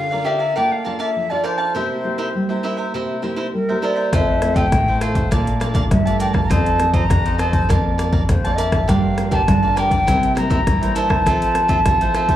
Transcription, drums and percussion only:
4.13 kick medium
4.13 cross-stick medium
4.13 closed hi-hat medium
4.42 cross-stick medium
4.42 closed hi-hat soft
4.56 kick medium
4.56 closed hi-hat soft
4.72 kick medium
4.72 cross-stick medium
4.72 closed hi-hat medium
5.01 cross-stick medium
5.01 closed hi-hat soft
5.15 kick medium
5.15 closed hi-hat soft
5.32 kick medium
5.32 cross-stick medium
5.32 closed hi-hat medium
5.47 closed hi-hat soft
5.61 cross-stick medium
5.61 closed hi-hat soft
5.75 kick medium
5.75 closed hi-hat soft
5.91 kick medium
5.91 cross-stick medium
5.91 closed hi-hat soft
6.07 closed hi-hat soft
6.20 closed hi-hat soft
6.34 kick medium
6.34 cross-stick medium
6.51 kick medium
6.51 cross-stick medium
6.51 closed hi-hat medium
6.66 closed hi-hat soft
6.80 cross-stick medium
6.80 closed hi-hat soft
6.94 kick medium
6.94 closed hi-hat soft
7.10 kick medium
7.10 cross-stick medium
7.10 closed hi-hat medium
7.26 closed hi-hat soft
7.39 cross-stick medium
7.39 closed hi-hat soft
7.53 kick medium
7.53 closed hi-hat soft
7.70 kick medium
7.70 cross-stick medium
7.70 closed hi-hat medium
7.99 cross-stick medium
7.99 closed hi-hat soft
8.13 kick medium
8.29 kick medium
8.29 cross-stick soft
8.29 closed hi-hat medium
8.45 closed hi-hat soft
8.58 closed hi-hat soft
8.72 kick medium
8.72 cross-stick medium
8.72 closed hi-hat soft
8.89 kick medium
8.89 cross-stick medium
8.89 closed hi-hat medium
9.18 cross-stick medium
9.18 closed hi-hat soft
9.32 kick medium
9.32 closed hi-hat soft
9.48 kick medium
9.48 cross-stick medium
9.48 closed hi-hat medium
9.77 cross-stick medium
9.77 closed hi-hat soft
9.91 kick medium
9.91 closed hi-hat soft
10.08 kick medium
10.08 cross-stick medium
10.08 closed hi-hat medium
10.23 closed hi-hat soft
10.37 cross-stick medium
10.37 closed hi-hat soft
10.51 kick medium
10.51 closed hi-hat soft
10.67 kick medium
10.67 cross-stick medium
10.67 closed hi-hat medium
10.83 closed hi-hat soft
10.96 closed hi-hat soft
11.10 kick medium
11.10 cross-stick medium
11.26 kick medium
11.26 cross-stick medium
11.26 closed hi-hat medium
11.42 closed hi-hat soft
11.55 cross-stick medium
11.55 closed hi-hat soft
11.69 kick medium
11.69 closed hi-hat soft
11.86 kick medium
11.86 cross-stick medium
11.86 closed hi-hat medium
12.01 closed hi-hat soft
12.14 cross-stick medium
12.14 closed hi-hat soft
12.29 kick medium
12.29 closed hi-hat soft

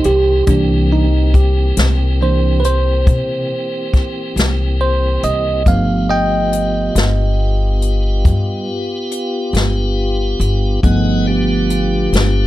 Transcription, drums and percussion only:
0.04 closed hi-hat soft
0.47 kick medium
0.47 closed hi-hat medium
1.34 kick medium
1.34 closed hi-hat medium
1.77 snare loud
1.77 closed hi-hat medium
2.64 closed hi-hat medium
3.07 kick medium
3.07 closed hi-hat medium
3.94 kick medium
3.94 snare soft
3.94 closed hi-hat medium
4.37 snare medium
4.37 closed hi-hat medium
5.23 closed hi-hat medium
5.66 kick medium
5.66 closed hi-hat medium
6.53 closed hi-hat medium
6.96 snare loud
6.96 closed hi-hat medium
7.82 closed hi-hat medium
8.25 kick medium
8.25 closed hi-hat medium
9.11 closed hi-hat medium
9.54 snare loud
9.54 closed hi-hat medium
10.41 closed hi-hat soft
10.83 kick medium
10.83 closed hi-hat medium
11.70 closed hi-hat medium
12.13 snare loud
12.13 closed hi-hat medium

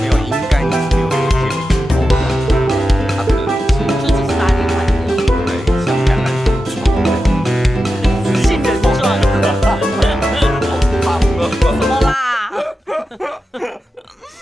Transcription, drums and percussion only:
0.02 closed hi-hat medium
0.12 kick loud
0.12 closed hi-hat medium
0.12 shaker medium
0.32 closed hi-hat medium
0.32 shaker medium
0.42 closed hi-hat medium
0.52 kick loud
0.52 closed hi-hat medium
0.52 shaker medium
0.72 cross-stick medium
0.72 closed hi-hat loud
0.72 shaker medium
0.82 closed hi-hat medium
0.82 shaker soft
0.91 kick medium
0.91 closed hi-hat medium
0.91 shaker medium
1.11 cross-stick medium
1.11 closed hi-hat medium
1.11 shaker medium
1.21 closed hi-hat medium
1.31 kick loud
1.31 closed hi-hat medium
1.31 shaker medium
1.50 cross-stick loud
1.50 closed hi-hat medium
1.50 shaker medium
1.61 closed hi-hat medium
1.61 shaker soft
1.70 kick medium
1.70 snare medium
1.70 shaker medium
1.90 floor tom loud
1.90 shaker medium
2.10 kick loud
2.10 crash loud
2.30 cross-stick medium
2.30 closed hi-hat medium
2.41 closed hi-hat medium
2.50 kick medium
2.50 closed hi-hat medium
2.70 cross-stick medium
2.70 closed hi-hat loud
2.80 closed hi-hat medium
2.89 kick loud
2.89 closed hi-hat medium
3.09 cross-stick loud
3.09 closed hi-hat loud
3.19 closed hi-hat medium
3.29 kick medium
3.29 closed hi-hat medium
3.49 closed hi-hat medium
3.59 closed hi-hat medium
3.69 kick loud
3.69 closed hi-hat medium
3.89 cross-stick loud
3.89 closed hi-hat loud
3.99 closed hi-hat medium
4.09 kick loud
4.09 closed hi-hat medium
4.29 cross-stick medium
4.29 closed hi-hat loud
4.39 closed hi-hat medium
4.49 kick loud
4.49 closed hi-hat medium
4.69 cross-stick medium
4.69 closed hi-hat loud
4.79 closed hi-hat medium
4.88 kick medium
4.88 closed hi-hat medium
5.08 closed hi-hat medium
5.18 cross-stick medium
5.18 closed hi-hat medium
5.27 kick loud
5.27 closed hi-hat medium
5.47 cross-stick medium
5.47 closed hi-hat medium
5.58 closed hi-hat medium
5.67 kick medium
5.67 closed hi-hat medium
5.87 cross-stick medium
5.87 closed hi-hat medium
5.97 closed hi-hat medium
6.07 kick loud
6.07 closed hi-hat medium
6.26 cross-stick loud
6.26 closed hi-hat loud
6.37 closed hi-hat medium
6.46 kick medium
6.46 closed hi-hat medium
6.65 closed hi-hat medium
6.76 closed hi-hat medium
6.85 kick loud
6.85 closed hi-hat medium
7.05 cross-stick medium
7.05 closed hi-hat medium
7.16 closed hi-hat medium
7.25 kick loud
7.25 closed hi-hat medium
7.45 cross-stick medium
7.45 closed hi-hat medium
7.56 closed hi-hat medium
7.65 kick loud
7.65 closed hi-hat medium
7.85 cross-stick loud
7.85 closed hi-hat loud
7.96 closed hi-hat medium
8.04 kick loud
8.04 closed hi-hat medium
8.25 closed hi-hat medium
8.35 cross-stick medium
8.35 closed hi-hat medium
8.44 kick loud
8.44 closed hi-hat medium
8.44 shaker medium
8.64 cross-stick loud
8.64 closed hi-hat medium
8.64 shaker medium
8.74 closed hi-hat medium
8.74 shaker soft
8.83 kick medium
8.83 closed hi-hat medium
8.83 shaker medium
9.03 cross-stick medium
9.03 closed hi-hat medium
9.03 shaker loud
9.14 closed hi-hat medium
9.23 kick loud
9.23 closed hi-hat medium
9.23 shaker medium
9.43 cross-stick loud
9.43 closed hi-hat loud
9.43 shaker medium
9.54 closed hi-hat medium
9.63 kick medium
9.63 closed hi-hat medium
9.63 shaker medium
9.82 closed hi-hat medium
9.82 shaker loud
9.92 closed hi-hat medium
10.02 kick loud
10.02 closed hi-hat medium
10.02 shaker medium
10.22 cross-stick loud
10.22 closed hi-hat loud
10.22 shaker loud
10.32 closed hi-hat medium
10.32 shaker soft
10.42 kick medium
10.42 closed hi-hat medium
10.42 shaker medium
10.62 cross-stick medium
10.62 closed hi-hat loud
10.72 closed hi-hat medium
10.82 kick loud
10.82 closed hi-hat medium
10.82 shaker medium
11.02 cross-stick loud
11.02 closed hi-hat loud
11.02 shaker medium
11.12 closed hi-hat medium
11.22 kick loud
11.22 closed hi-hat medium
11.22 shaker medium
11.42 closed hi-hat medium
11.53 cross-stick medium
11.53 closed hi-hat medium
11.62 kick loud
11.62 closed hi-hat medium
11.62 shaker medium
11.82 cross-stick medium
11.82 closed hi-hat loud
11.82 shaker medium
11.92 closed hi-hat medium
11.92 shaker soft
12.01 kick medium
12.01 closed hi-hat medium
12.01 shaker medium

